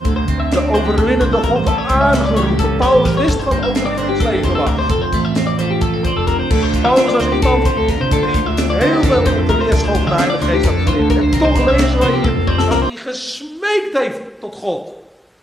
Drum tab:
CC |--------------|--------------|--------------|--------------|
HH |x-x-x-x-x-x-x-|x-x-x-x-x-x-x-|x-x-x-x-x-x-x-|x-x-x-x-x-x-x-|
SD |----o---------|----o-----o---|----o---------|--o-o---------|
T1 |--------------|--------------|--------------|--------------|
BD |o-o-----o-o-o-|o-o-----o-o-o-|o-o-----o-o-o-|o-o-----o-o-o-|

CC |x-------------|--------------|--------------|--------------|
HH |--x-x-x-x-x-x-|x-x-x-x-x-x-x-|x-x-x-x-x-x-x-|x-x-x-x-------|
SD |----o---o---o-|----o---o-o---|----o-o-o-----|--o-o-o----oo-|
T1 |--------------|--------------|--------------|--------o-----|
BD |o-o-----o-o-o-|o-o-----o-o-o-|o-o-----o-o-o-|o-o-----o-o---|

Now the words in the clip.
de overwinnende God aangeroepen. Paulus wist wat overwinningsleven was. Paulus was iemand die heel veel op de leerschool van de Heilige Geest had geleerd. En toch lezen wij hier dat hij gesmeekt heeft tot God.